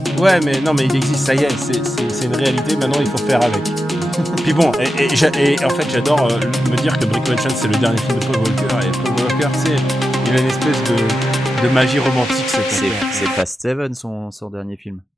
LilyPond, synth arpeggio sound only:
\new Staff \with { instrumentName = "Synth arpeggio sound" } { \time 4/4 \key aes \major \tempo 4 = 125 f'16 des'16 aes'16 r16 des'16 r8 f'16 f'16 des'16 des''16 des'16 des'16 des'16 r16 f'16 | aes16 r16 aes'16 ees'16 r16 aes'16 aes16 c'16 r16 aes16 r8. aes'16 aes16 r16 | aes'16 f'16 c''16 r16 f'16 r8 aes'16 aes'16 f'16 f'16 aes'16 aes''16 g'16 f''16 c''16 | c'16 r16 c''16 g'16 r16 c''16 c'16 ees'16 c'16 r16 c''16 g'16 r16 c''16 c'16 ees'16 |
c'16 r16 c''16 g'16 r16 c''16 c'16 ees'16 c'16 r16 c''16 g'16 r16 c''16 c'16 ees'16 | c'16 r16 c''16 g'16 c'16 r16 c''16 g'16 c'16 r16 c''16 g'16 c'16 r16 c''16 g'16 | c'16 r16 c'16 r16 c'16 r16 c'16 r16 c'16 r16 c'16 r16 c'16 r16 c'16 r16 | }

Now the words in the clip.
Ouais, mais non, mais il existe, ça y est, c'est c'est c'est une réalité. Maintenant, il faut faire avec. Puis bon, et, et, et en fait, j'adore euh, me dire que Brick Mansion c'est le dernier film de Paul Walker et Paul Walker, tu sais, il a une espèce de de magie romantique cet C'est acteur. c'est Fast Seven son, son dernier film.